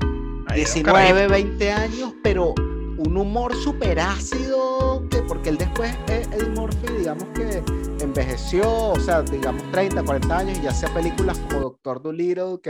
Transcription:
0.01 sub bass E1, marimba B3 C#4 E4 G#4, kick
0.49 sub bass G#1, kick
0.65 cross-stick
0.97 sub bass E1, marimba B3 C#4 E4 G#4
1.29 sub bass B1, marimba B3 D#4 F#4 A4, kick
1.77 sub bass B1, marimba B3 D#4 F#4 A4, kick, cross-stick
2.25 sub bass G#1, marimba B3 D#4 F#4 A4, kick
2.56 sub bass A1, marimba C#4 E4 F#4 A4, kick
3.05 sub bass G#1, kick
3.52 sub bass A1, marimba C#4 E4 F#4 A4, cross-stick
3.84 sub bass C#2, marimba C#4 E4 G#4 B4, kick
4.32 sub bass B1, marimba C#4 E4 G#4 B4, cross-stick
4.80 sub bass D#2, marimba C#4 E4 G#4 B4, kick
5.12 sub bass E1, string section E3 B3 C#4 G#4, marimba C#4 E4 G#4 B4, kick, shaker
5.28 shaker
5.44 shaker
5.60 sub bass G#1, kick, shaker
5.76 cross-stick, shaker
5.92 shaker
6.07 sub bass E1, marimba C#4 E4 G#4 B4, kick, shaker
6.24 shaker
6.39 sub bass B1, string section D#3 A3, marimba B3 D#4 F#4 A4, shaker
6.56 shaker
6.71 kick, shaker
6.87 sub bass B1, marimba B3 D#4 F#4 A4, cross-stick, shaker
7.03 shaker
7.20 shaker
7.35 sub bass G#1, marimba B3 D#4 F#4 A4, shaker
7.51 shaker
7.67 sub bass A1, string section F#3 C#4, marimba C#4 E4 F#4 A4, kick, shaker
7.84 shaker
7.99 closed hi-hat, shaker
8.15 sub bass G#1, kick, shaker
8.31 shaker
8.47 shaker
8.63 sub bass A1, marimba C#4 E4 F#4 A4, kick, cross-stick, closed hi-hat, shaker
8.79 shaker
8.95 sub bass C#2, string section C#3 G#3 B3 E4, marimba B3 C#4 E4 G#4, kick, shaker
9.11 shaker
9.27 closed hi-hat, shaker
9.43 sub bass B1, marimba B3 C#4 E4 G#4, cross-stick, shaker
9.59 shaker
9.75 shaker
9.90 sub bass D#2, marimba B3 C#4 E4 G#4, closed hi-hat, shaker
10.07 shaker
10.22 sub bass E1, string section E3 C#4 G#4, marimba B3 C#4 E4 G#4, kick, shaker
10.39 shaker
10.55 closed hi-hat, shaker
10.70 sub bass G#1, kick, shaker
10.86 cross-stick, shaker
11.03 shaker
11.18 sub bass E1, marimba B3 C#4 E4 G#4, kick, closed hi-hat, shaker
11.34 shaker
11.50 sub bass B1, string section D#3 A3, marimba B3 D#4 F#4 A4, shaker

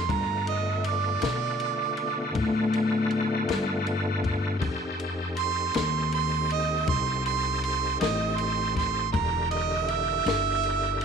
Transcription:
Already playing: harmonica C6
0.09 upright bass G2, tonewheel organ D3 A3 B3 F4, harmonica A#5, kick, ride
0.47 harmonica D#5, ride
0.84 harmonica D5, ride
1.22 upright bass B2, snare, ride
1.60 ride
1.97 ride
2.35 upright bass A2, kick, ride
2.73 ride
3.10 ride
3.49 upright bass G2, snare, ride
3.87 ride
4.24 kick, ride
4.59 upright bass F2, tonewheel organ C4 D#4 G4 A4, kick, ride
5.00 ride
5.37 harmonica C6, ride
5.74 upright bass D#2, harmonica C6, snare, ride
6.12 harmonica C6, ride
6.50 harmonica D#5, ride
6.87 upright bass C2, harmonica C6, kick, ride
7.26 harmonica C6, ride
7.64 harmonica C6, ride
8.01 upright bass A1, harmonica D#5, snare, ride
8.38 harmonica C6, ride
8.76 harmonica C6, kick, snare, ride
9.12 upright bass E1, tonewheel organ D3 E4 G4 A#4, harmonica A#5, kick, ride
9.51 harmonica D#5, ride
9.88 harmonica E5, ride
10.26 upright bass G1, snare, ride
10.63 ride
11.01 ride

